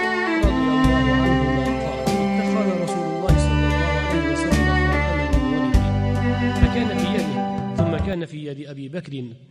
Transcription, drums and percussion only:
0.03 ride soft
0.42 kick medium
0.42 ride medium
0.84 kick loud
0.84 ride medium
1.26 ride soft
1.65 ride medium
2.07 snare loud
2.07 ride medium
2.47 ride soft
2.88 ride medium
3.29 kick loud
3.29 ride medium
3.70 ride soft
4.10 ride medium
4.51 snare loud
4.51 ride medium
4.92 ride soft
5.33 kick medium
5.33 ride medium
5.74 kick loud
5.74 ride medium
6.15 ride soft
6.56 ride medium
6.98 snare medium
7.17 snare medium
7.58 mid tom medium
7.78 mid tom loud
7.99 floor tom medium

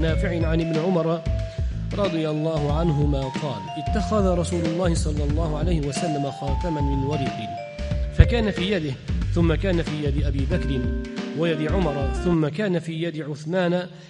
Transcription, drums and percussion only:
0.08 kick medium
0.08 ride medium
0.41 kick loud
0.61 ride medium
0.74 snare loud
0.74 hi-hat pedal medium
0.74 ride medium
1.26 kick medium
1.26 snare soft
1.26 ride medium
1.39 ride medium
1.58 kick medium
1.91 snare soft
1.91 ride medium
2.04 snare loud
2.04 hi-hat pedal soft
2.04 ride medium
2.56 snare soft
2.56 ride medium
2.69 kick loud
2.69 ride medium
3.02 kick medium
3.22 ride medium
3.34 snare loud
3.34 hi-hat pedal medium
3.34 ride medium
3.86 kick medium
3.86 snare soft
3.86 ride medium
4.00 ride medium
4.19 kick medium
4.52 snare soft
4.52 ride medium
4.64 snare loud
4.64 hi-hat pedal soft
4.64 ride medium
4.84 kick medium
4.96 kick medium
5.17 kick loud
5.17 snare soft
5.17 ride medium
5.30 kick loud
5.30 ride medium
5.63 kick loud
5.83 ride medium
5.95 snare loud
5.95 hi-hat pedal medium
5.95 ride medium
6.47 kick medium
6.47 snare soft
6.47 ride medium
6.61 ride medium
6.80 kick medium
7.13 snare soft
7.13 ride medium
7.26 snare loud
7.26 hi-hat pedal medium
7.26 ride medium
7.78 snare soft
7.78 ride medium
7.91 kick loud
7.91 ride medium
8.24 kick loud
8.44 ride medium
8.56 snare loud
8.56 hi-hat pedal medium
8.56 ride medium
9.08 kick medium
9.08 snare soft
9.08 ride medium
9.22 ride medium
9.41 kick medium
9.73 snare soft
9.73 ride medium
9.86 snare loud
9.86 hi-hat pedal soft
9.86 ride medium
10.06 kick medium
10.18 kick loud
10.39 kick loud
10.39 snare soft
10.39 ride medium
10.52 kick loud
10.52 ride medium
10.84 kick medium
11.05 ride medium
11.17 snare loud
11.17 hi-hat pedal medium
11.17 ride medium
11.69 kick medium
11.69 snare soft
11.69 ride medium
11.82 ride medium
12.02 kick medium

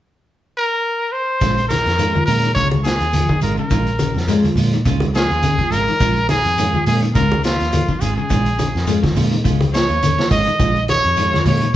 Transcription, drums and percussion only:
1.41 kick medium
1.41 snare soft
1.41 closed hi-hat medium
1.41 high conga soft
1.41 shekere medium
1.57 closed hi-hat soft
1.57 shekere soft
1.70 snare soft
1.70 closed hi-hat soft
1.70 high conga medium
1.70 shekere medium
1.86 snare soft
1.86 closed hi-hat soft
1.86 shekere soft
1.99 closed hi-hat medium
1.99 high conga soft
1.99 shekere medium
2.15 high conga medium
2.15 shekere soft
2.27 open hi-hat medium
2.27 low conga medium
2.27 shekere medium
2.43 closed hi-hat soft
2.43 shekere soft
2.56 kick medium
2.56 closed hi-hat medium
2.56 high conga soft
2.56 shekere medium
2.71 high conga medium
2.71 shekere soft
2.84 snare medium
2.84 closed hi-hat medium
2.84 shekere medium
3.00 closed hi-hat soft
3.00 shekere soft
3.13 closed hi-hat medium
3.13 high conga medium
3.13 shekere medium
3.28 kick medium
3.28 high conga medium
3.28 shekere soft
3.41 closed hi-hat medium
3.41 low conga medium
3.41 shekere medium
3.57 shekere soft
3.70 kick medium
3.70 closed hi-hat medium
3.70 high conga soft
3.70 shekere medium
3.87 closed hi-hat soft
3.87 shekere soft
3.99 closed hi-hat soft
3.99 high conga medium
3.99 shekere medium
4.14 snare soft
4.14 low conga medium
4.14 shekere soft
4.28 closed hi-hat medium
4.28 high conga soft
4.28 shekere medium
4.43 closed hi-hat soft
4.43 high conga medium
4.43 shekere soft
4.56 open hi-hat medium
4.56 high conga medium
4.56 low conga medium
4.56 shekere medium
4.72 closed hi-hat soft
4.72 shekere soft
4.85 kick medium
4.85 closed hi-hat medium
4.85 high conga soft
4.85 shekere medium
5.00 closed hi-hat soft
5.00 high conga medium
5.00 shekere soft
5.15 snare medium
5.15 closed hi-hat soft
5.15 shekere medium
5.30 closed hi-hat soft
5.30 shekere soft
5.43 closed hi-hat medium
5.43 high conga medium
5.43 shekere medium
5.58 kick medium
5.58 closed hi-hat soft
5.58 shekere soft
5.71 closed hi-hat soft
5.71 low conga medium
5.71 shekere medium
5.87 closed hi-hat soft
5.87 shekere soft
6.00 kick medium
6.00 closed hi-hat medium
6.00 shekere medium
6.16 closed hi-hat soft
6.16 shekere soft
6.29 closed hi-hat soft
6.29 high conga medium
6.29 shekere medium
6.45 closed hi-hat soft
6.45 low conga medium
6.45 shekere soft
6.58 closed hi-hat medium
6.58 high conga soft
6.58 shekere medium
6.73 high conga medium
6.73 shekere soft
6.86 open hi-hat medium
6.86 low conga medium
6.86 shekere medium
7.02 closed hi-hat soft
7.02 shekere soft
7.15 kick medium
7.15 closed hi-hat medium
7.15 shekere medium
7.31 high conga medium
7.31 shekere soft
7.44 snare medium
7.44 closed hi-hat medium
7.44 shekere medium
7.60 snare soft
7.60 closed hi-hat soft
7.60 shekere soft
7.73 closed hi-hat medium
7.73 high conga medium
7.73 shekere medium
7.88 kick medium
7.88 shekere soft
8.01 closed hi-hat medium
8.01 low conga medium
8.01 shekere medium
8.17 shekere soft
8.30 kick medium
8.30 closed hi-hat medium
8.30 shekere medium
8.46 closed hi-hat soft
8.46 shekere soft
8.59 closed hi-hat soft
8.59 high conga medium
8.59 shekere medium
8.75 snare soft
8.75 shekere soft
8.87 closed hi-hat medium
8.87 high conga soft
8.87 shekere medium
9.04 kick medium
9.04 snare soft
9.04 closed hi-hat soft
9.04 high conga medium
9.04 shekere soft
9.16 open hi-hat medium
9.16 high conga medium
9.16 low conga medium
9.16 shekere medium
9.32 closed hi-hat soft
9.32 shekere soft
9.45 kick medium
9.45 closed hi-hat medium
9.45 high conga soft
9.45 shekere medium
9.61 closed hi-hat soft
9.61 high conga medium
9.61 shekere soft
9.74 snare medium
9.74 closed hi-hat medium
9.74 shekere medium
9.89 closed hi-hat soft
9.89 shekere soft
10.02 closed hi-hat medium
10.02 high conga medium
10.02 shekere medium
10.18 snare medium
10.18 closed hi-hat soft
10.18 shekere soft
10.31 kick medium
10.31 open hi-hat medium
10.31 low conga medium
10.31 shekere medium
10.47 closed hi-hat soft
10.47 shekere soft
10.60 kick medium
10.60 closed hi-hat medium
10.60 high conga soft
10.60 shekere medium
10.75 closed hi-hat soft
10.75 shekere soft
10.88 closed hi-hat soft
10.88 high conga medium
10.88 shekere medium
11.04 closed hi-hat soft
11.04 shekere soft
11.17 closed hi-hat medium
11.17 high conga soft
11.17 shekere medium
11.33 snare soft
11.33 high conga medium
11.33 shekere soft
11.46 open hi-hat medium
11.46 high conga medium
11.46 low conga medium
11.46 shekere medium
11.61 closed hi-hat soft
11.61 shekere soft

